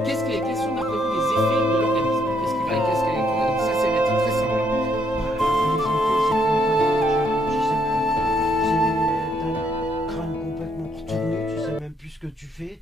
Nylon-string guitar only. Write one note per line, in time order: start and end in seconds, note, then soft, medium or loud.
0.00 1.34 A2 medium
0.00 1.35 E4 soft
0.17 0.65 C4 soft
0.42 0.87 G3 soft
0.66 1.11 C4 soft
0.88 1.80 G3 medium
1.12 1.58 C4 soft
1.36 2.68 A2 medium
1.36 2.70 E4 medium
1.59 2.04 C4 soft
1.81 2.24 G3 medium
2.04 2.46 C4 medium
2.25 2.79 G3 medium
2.47 2.93 C4 medium
2.69 4.05 A2 medium
2.69 4.07 F4 medium
2.93 3.38 C4 medium
3.15 3.60 A3 medium
3.38 3.82 C4 medium
3.60 4.49 A3 medium
3.83 4.29 C4 medium
4.07 5.49 A2 medium
4.07 5.41 F4 medium
4.29 4.72 C4 medium
4.50 4.93 A3 medium
4.72 5.18 C4 medium
4.94 5.84 A3 medium
5.18 5.61 C4 medium
5.40 6.78 D3 medium
5.40 6.78 F4 medium
5.61 6.07 C4 medium
5.84 6.31 A3 medium
6.08 6.53 C4 medium
6.31 7.23 A3 medium
6.54 7.01 C4 medium
6.79 8.25 D3 medium
6.79 8.16 F4 medium
7.02 7.46 C4 medium
7.25 7.69 A3 medium
7.47 7.92 C4 medium
7.71 8.25 A3 medium
7.94 8.25 C4 medium
8.16 9.07 E2 medium
8.16 9.56 E4 medium
8.40 8.84 B3 soft
8.62 9.18 A3 medium
8.84 9.32 B3 medium
9.08 9.54 E2 medium
9.32 9.81 B3 soft
9.55 11.18 E2 medium
9.55 11.56 E4 medium
9.81 10.34 B3 soft
10.08 10.59 G#3 soft
10.34 10.84 B3 soft
10.60 11.19 G#3 soft
10.85 11.32 B3 soft
11.08 11.79 A2 medium
11.33 11.79 B3 soft
11.57 11.79 E4 medium